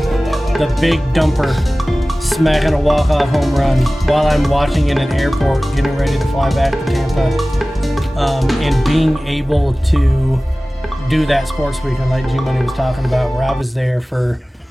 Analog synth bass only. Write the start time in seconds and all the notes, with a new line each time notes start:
0.03 F1
0.11 G1
0.47 G1
0.69 G1
1.36 G1
1.66 F1
1.88 D1
2.24 D1
2.46 D1
2.98 A1
3.12 C2
3.56 C2
3.64 D1
4.00 D1
4.22 D1
4.74 A1
4.89 C2
5.33 G1
5.41 G1
5.77 G1
5.99 G1
6.51 D2
6.65 F1
7.09 F1
7.17 G1
7.53 G1
7.75 G1
8.41 G1
8.71 F1
8.93 D1
12.24 G1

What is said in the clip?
the big dumper smacking a walk off home run while I'm watching in an airport getting ready to fly back to Tampa. Um, and being able to do that sports weekend like G Money was talking about, where I was there for